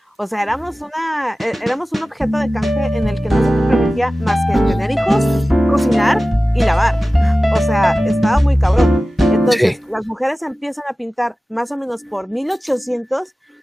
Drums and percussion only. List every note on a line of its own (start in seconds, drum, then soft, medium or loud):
1.40 snare medium
1.53 snare medium
1.66 snare medium
1.94 snare medium
2.21 brush sweep soft
2.62 snare medium
2.62 hi-hat pedal soft
3.03 brush sweep soft
3.30 kick medium
3.30 ride medium
3.44 hi-hat pedal soft
3.85 brush sweep soft
4.26 snare medium
4.26 hi-hat pedal medium
4.54 snare soft
4.69 brush sweep soft
5.10 snare medium
5.10 hi-hat pedal medium
5.51 brush sweep soft
5.78 snare soft
5.91 snare medium
5.91 hi-hat pedal medium
6.19 snare soft
6.32 brush sweep soft
6.60 snare medium
6.60 ride medium
6.73 hi-hat pedal medium
7.01 snare soft
7.15 brush sweep soft
7.55 snare medium
7.55 hi-hat pedal medium
7.96 floor tom soft
8.10 high tom soft
8.23 high tom medium
8.37 snare soft
8.37 hi-hat pedal medium
8.64 kick medium
8.64 crash medium
8.78 kick medium
8.78 snare medium
9.19 kick medium
9.19 snare medium
9.19 crash medium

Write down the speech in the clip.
O sea, éramos una, eh, éramos un objeto de canje en el que no se te permitía más que tener hijos, cocinar y lavar. O sea, estaba muy cabrón. Entonces, Sí. las mujeres empiezan a pintar más o menos por 1800